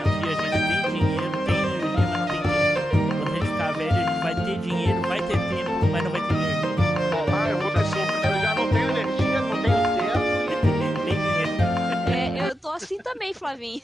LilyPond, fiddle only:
\new Staff \with { instrumentName = "Fiddle" } { \time 6/8 \key ees \lydian \tempo 4. = 125 ees''8 ees''4 g''4 c''8 | bes'8 c''8 c''8 d''8 c''8 ees''8 | f''4 ees''8 d''4 c''8 | bes'8 c''8 c''8 d''4 ees''8 |
f''2 r8 bes'8 | a'8 c''8 c''8 d''8 c''8 a'8 | bes'4 d''8 ees''4 c''8 | d''8 c''8 bes'8 d''8 c''8 d''8 |
ees''8 ees''4 g''4 c''8 | bes'8 c''8 c''8 d''16. d''32 c''8 ees''8 | f''4 ees''8 d''4 c''16. c''32 | bes'8 c''8 c''8 d''4 ees''8 |
f''2 r8 g'8 | }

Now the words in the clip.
em dia a gente tem dinheiro, tem energia, mas não tem tempo. E quando a gente ficar velho, a gente vai ter dinheiro, vai ter tempo, mas não vai ter energia. Cara, Ah, eu vou ter sim, porque eu eu- já não tenho energia, não tenho tempo e não Nem tenho dinheiro. dinheiro. É, eu tô assim também, Flavinho.